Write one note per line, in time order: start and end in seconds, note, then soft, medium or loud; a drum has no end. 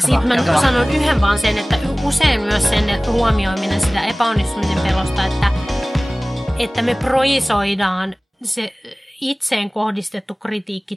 0.11 0.21 C#2 loud
0.11 0.48 G#3 medium
0.11 0.48 C#4 medium
0.11 0.19 C#4 medium
0.11 0.48 D#4 medium
0.11 0.49 E4 medium
0.11 0.55 A#4 loud
0.11 4.06 A#4 medium
0.11 0.49 A#4 loud
0.11 1.96 D#5 medium
0.11 1.96 C#6 medium
0.11 kick loud
0.11 tambourine medium
0.26 tambourine soft
0.38 0.72 F#2 medium
0.38 0.45 G#4 medium
0.38 open hi-hat loud
0.38 muted conga medium
0.51 1.40 G#3 medium
0.51 1.41 C#4 medium
0.51 1.41 D#4 medium
0.51 1.41 E4 medium
0.51 0.58 F#4 medium
0.51 1.41 C#5 loud
0.51 cross-stick medium
0.51 tambourine medium
0.51 high conga medium
0.58 0.65 E5 medium
0.64 1.15 D#5 loud
0.64 kick loud
0.64 snare loud
0.64 tambourine medium
0.78 1.39 C#2 loud
0.78 0.82 G#4 medium
0.78 tambourine soft
0.78 low conga medium
0.90 0.95 C#5 loud
0.90 open hi-hat loud
0.90 muted conga medium
1.06 tambourine medium
1.16 1.25 G#4 medium
1.16 1.66 D#5 loud
1.16 kick loud
1.16 tambourine medium
1.32 1.38 G#3 medium
1.32 tambourine soft
1.32 muted conga soft
1.43 1.54 A#1 medium
1.43 1.95 G#3 medium
1.43 1.95 C#4 medium
1.43 1.96 D#4 medium
1.43 1.96 E4 medium
1.43 1.96 D#5 medium
1.43 open hi-hat loud
1.58 1.64 F#4 medium
1.58 cross-stick medium
1.58 tambourine medium
1.69 1.81 D#4 medium
1.69 1.96 C#5 loud
1.69 kick loud
1.69 snare loud
1.69 tambourine medium
1.84 2.18 F#1 loud
1.84 tambourine soft
1.84 muted conga medium
1.96 2.72 A#4 medium
1.96 2.02 F#5 loud
1.96 4.08 F#5 medium
1.96 4.08 G#5 medium
1.96 open hi-hat medium
2.12 2.21 A#4 medium
2.12 tambourine medium
2.23 2.34 F#1 loud
2.23 2.61 G#3 medium
2.23 2.61 C#4 medium
2.23 2.61 E4 medium
2.23 2.61 F#4 medium
2.23 2.31 F#4 medium
2.23 2.61 A#4 loud
2.23 kick loud
2.23 tambourine medium
2.23 muted conga medium
2.39 tambourine soft
2.50 2.84 A#1 medium
2.50 2.57 C#5 medium
2.50 open hi-hat loud
2.63 3.53 G#3 loud
2.63 3.53 C#4 medium
2.63 3.53 E4 medium
2.63 3.54 F#4 medium
2.63 2.71 A#4 medium
2.63 3.54 C#5 loud
2.63 cross-stick medium
2.63 tambourine medium
2.63 high conga medium
2.77 kick loud
2.77 snare loud
2.77 tambourine medium
2.77 muted conga medium
2.91 3.51 F#1 loud
2.91 2.95 C#5 medium
2.91 tambourine soft
2.91 low conga medium
3.03 3.07 F#5 loud
3.03 open hi-hat loud
3.18 tambourine medium
3.18 muted conga soft
3.30 3.37 C#5 medium
3.30 kick loud
3.30 tambourine medium
3.44 3.50 C#4 medium
3.44 tambourine soft
3.56 4.08 G#3 medium
3.56 4.08 C#4 medium
3.56 4.08 E4 medium
3.56 4.08 F#4 medium
3.56 4.08 D#5 medium
3.56 open hi-hat loud
3.70 3.79 F#2 medium
3.70 3.77 A#4 medium
3.70 cross-stick medium
3.70 snare soft
3.70 tambourine medium
3.70 muted conga medium
3.82 3.93 G#4 medium
3.82 kick loud
3.82 snare loud
3.82 tambourine medium
3.98 tambourine soft
4.09 6.46 B3 medium
4.09 4.14 B4 loud
4.09 8.57 D#5 medium
4.09 6.46 A#5 medium
4.09 8.57 C#6 medium
4.09 open hi-hat medium
4.09 muted conga medium
4.23 4.33 D#4 medium
4.23 tambourine medium
4.36 4.46 B1 loud
4.36 4.73 B3 medium
4.36 4.43 B3 medium
4.36 4.73 C#4 medium
4.36 4.73 D#4 medium
4.36 4.74 F#4 medium
4.36 4.86 A#4 loud
4.36 4.74 A#5 loud
4.36 kick loud
4.36 tambourine medium
4.51 tambourine soft
4.62 4.97 D#2 medium
4.62 4.70 F#4 medium
4.62 open hi-hat loud
4.62 muted conga medium
4.76 5.65 B3 loud
4.76 5.66 C#4 medium
4.76 4.83 D#4 medium
4.76 5.66 D#4 medium
4.76 5.66 F#4 medium
4.76 5.66 B4 loud
4.76 cross-stick medium
4.76 tambourine medium
4.76 high conga medium
4.89 5.42 D#5 loud
4.89 kick loud
4.89 snare loud
4.89 tambourine medium
5.03 5.63 B1 loud
5.03 5.07 F#4 medium
5.03 tambourine soft
5.03 muted conga medium
5.03 low conga medium
5.16 5.20 B4 loud
5.16 open hi-hat loud
5.31 tambourine medium
5.42 5.49 F#4 medium
5.42 5.92 D#5 loud
5.42 kick loud
5.42 tambourine medium
5.56 5.63 F#3 medium
5.56 tambourine soft
5.56 muted conga medium
5.67 5.79 F#1 medium
5.67 6.45 B3 medium
5.67 6.45 C#4 medium
5.67 6.45 D#4 medium
5.67 6.45 F#4 medium
5.67 6.46 C#5 medium
5.67 open hi-hat loud
5.83 5.89 D#4 medium
5.83 cross-stick medium
5.83 tambourine medium
5.95 6.06 C#4 medium
5.95 6.20 F#5 loud
5.95 kick loud
5.95 snare loud
5.95 tambourine medium
5.95 muted conga medium
6.09 6.43 B1 loud
6.09 tambourine soft
6.22 6.26 B4 loud
6.22 7.02 C#5 loud
6.22 open hi-hat loud
6.36 6.45 D#4 medium
6.36 tambourine medium
6.47 6.58 D#2 loud
6.47 6.85 A#3 medium
6.47 6.85 C#4 medium
6.47 6.85 D#4 medium
6.47 6.55 D#4 medium
6.47 6.85 F#4 medium
6.47 6.86 A#4 loud
6.47 8.59 A#4 medium
6.47 8.59 F#5 medium
6.47 kick loud
6.47 tambourine medium
6.47 muted conga medium
6.63 tambourine soft
6.75 7.09 G#2 medium
6.75 6.82 A#4 medium
6.75 open hi-hat loud
6.87 7.77 A#3 loud
6.87 7.78 C#4 medium
6.87 7.78 D#4 medium
6.87 7.78 F#4 medium
6.87 6.95 G#4 medium
6.87 7.78 C#5 loud
6.87 cross-stick medium
6.87 tambourine medium
6.87 muted conga medium
6.87 high conga medium
7.01 kick loud
7.01 snare loud
7.01 tambourine medium
7.15 7.75 D#2 loud
7.15 7.20 A#4 medium
7.15 tambourine soft
7.15 low conga medium
7.28 7.33 D#5 loud
7.28 open hi-hat loud
7.42 tambourine medium
7.42 muted conga medium
7.54 7.62 A#4 medium
7.54 kick loud
7.54 tambourine medium
7.69 7.75 A#3 medium
7.69 tambourine soft
7.80 kick medium
7.80 open hi-hat loud
7.80 muted conga medium
7.95 8.04 D#1 loud
7.95 8.02 G#4 medium
7.95 cross-stick medium
7.95 snare soft
7.95 tambourine medium
8.07 8.18 D#4 medium
8.07 kick loud
8.07 snare loud
8.07 tambourine medium
8.22 tambourine soft
8.33 8.58 A#3 loud
8.33 8.58 C#4 medium
8.33 8.58 D#4 loud
8.33 8.58 F#4 medium
8.33 8.58 A#4 loud
8.33 8.39 D#5 loud
8.33 open hi-hat loud
8.33 muted conga medium
8.48 8.58 G#4 medium
8.48 tambourine medium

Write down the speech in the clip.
sitten mä jatkava. sanon yhden vaan sen, että usein myös sen huomioiminen sitä epäonnistumisen pelosta, että, että me projisoidaan se itseen kohdistettu kritiikki